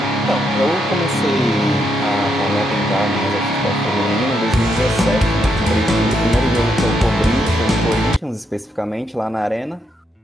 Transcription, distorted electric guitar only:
0.01 0.23 C#2 loud
0.01 0.23 G#2 loud
0.01 0.24 C#3 loud
0.24 0.46 C#2 medium
0.24 0.47 G#2 medium
0.24 0.47 C#3 loud
0.47 0.67 C#2 loud
0.47 0.67 G#2 loud
0.47 0.69 C#3 loud
0.68 0.90 C#2 medium
0.68 0.89 G#2 medium
0.68 0.90 C#3 medium
0.90 1.13 C#2 medium
0.90 1.12 G#2 loud
0.90 1.13 C#3 loud
1.13 1.36 C#2 medium
1.13 1.36 G#2 medium
1.13 1.36 C#3 medium
1.37 1.58 C#2 loud
1.37 1.58 G#2 loud
1.37 1.59 C#3 loud
1.59 1.79 C#2 medium
1.59 1.80 G#2 medium
1.59 1.80 C#3 loud
1.81 2.02 C#2 loud
1.81 2.02 G#2 loud
1.81 2.02 C#3 loud
2.03 2.23 C#2 medium
2.03 2.23 G#2 medium
2.03 2.23 C#3 loud
2.24 2.47 C#2 loud
2.24 2.48 G#2 loud
2.24 2.48 C#3 loud
2.49 2.68 C#2 medium
2.49 2.69 G#2 medium
2.49 2.69 C#3 loud
2.69 2.93 C#2 medium
2.69 2.94 G#2 medium
2.69 2.94 C#3 loud
2.94 3.14 C#2 medium
2.94 3.15 G#2 medium
2.94 3.15 C#3 medium
3.16 3.38 C#2 loud
3.16 3.39 G#2 loud
3.16 3.39 C#3 loud
3.40 3.61 C#2 medium
3.40 3.62 G#2 loud
3.40 3.62 C#3 loud
3.63 3.83 C#2 loud
3.63 3.84 G#2 loud
3.63 3.85 C#3 loud
3.85 4.05 C#2 medium
3.85 4.06 G#2 medium
3.85 4.06 C#3 medium
4.06 4.29 C#2 loud
4.06 4.29 G#2 loud
4.06 4.29 C#3 loud
4.30 4.52 A2 loud
4.30 4.53 E3 loud
4.30 4.53 A3 loud
4.52 4.74 A2 medium
4.52 4.75 E3 medium
4.52 4.75 A3 loud
4.75 4.98 A2 medium
4.75 4.99 E3 medium
4.75 5.00 A3 medium
4.99 5.21 A2 loud
4.99 5.22 E3 loud
4.99 5.21 A3 loud
5.21 5.44 A2 medium
5.21 5.44 E3 medium
5.21 5.45 A3 loud
5.45 5.66 A2 loud
5.45 5.66 E3 medium
5.45 5.67 A3 loud
5.67 5.88 A2 medium
5.67 5.88 E3 medium
5.67 5.89 A3 medium
5.89 6.12 A2 loud
5.89 6.13 E3 loud
5.89 6.13 A3 loud
6.13 6.33 A2 medium
6.13 6.33 E3 medium
6.13 6.34 A3 medium
6.34 6.56 A2 loud
6.34 6.56 E3 loud
6.34 6.57 A3 loud
6.57 6.77 A2 medium
6.57 6.77 E3 loud
6.57 6.77 A3 medium
6.78 7.00 A2 loud
6.78 6.99 E3 loud
6.78 6.99 A3 loud
7.00 7.23 A2 medium
7.00 7.23 E3 medium
7.00 7.24 A3 loud
7.24 7.45 A2 loud
7.24 7.46 E3 loud
7.24 7.46 A3 loud
7.46 7.67 A2 medium
7.46 7.69 E3 medium
7.46 7.68 A3 medium
7.69 7.91 A2 loud
7.69 7.91 E3 loud
7.69 7.92 A3 loud
7.92 8.12 A2 loud
7.92 8.13 E3 loud
7.92 8.13 A3 loud
8.12 8.16 G#2 medium

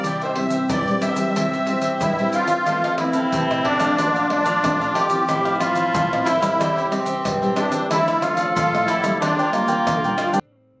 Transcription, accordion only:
0.00 0.22 D5 medium
0.23 0.39 C5 medium
0.36 0.68 E5 medium
0.72 1.02 D5 medium
1.02 2.30 E5 medium
1.67 2.02 C4 medium
2.01 2.35 E4 medium
2.33 2.95 F4 loud
2.98 3.66 E4 medium
3.64 4.28 D4 loud
4.30 4.98 D4 loud
4.94 5.56 G4 medium
5.59 6.27 F4 medium
6.25 6.87 E4 loud
6.89 7.58 C4 loud
7.55 7.87 D4 medium
7.90 8.24 E4 loud
8.21 8.53 F4 medium
8.54 8.89 F4 loud
8.86 9.18 E4 loud
9.20 9.51 D4 loud
9.52 10.14 A#3 medium
10.15 10.32 F4 medium
10.31 10.40 D4 medium

